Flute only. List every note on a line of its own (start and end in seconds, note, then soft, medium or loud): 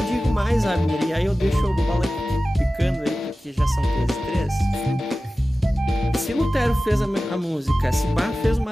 0.00 0.39 A5 loud
0.37 0.49 C6 loud
0.49 0.86 A5 loud
0.89 1.24 A5 medium
1.54 1.69 C6 loud
1.67 2.04 A#5 loud
2.05 2.47 A#5 medium
2.45 2.56 G5 loud
2.57 3.29 E5 medium
3.59 3.73 C6 loud
3.72 4.08 A#5 loud
4.09 4.45 A#5 loud
4.48 5.33 G5 medium
5.64 5.69 E5 medium
5.77 6.12 G5 loud
6.14 6.20 G5 medium
6.40 7.38 C6 medium
7.68 7.80 C6 loud
7.82 8.16 A5 loud
8.20 8.56 A5 medium
8.59 8.65 G5 medium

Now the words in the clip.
digo mais, Abner, e aí eu deixo o Bubala aqui picando aí, porque já são 13 e 3. Se Lutero fez a, a música, se Bach fez uma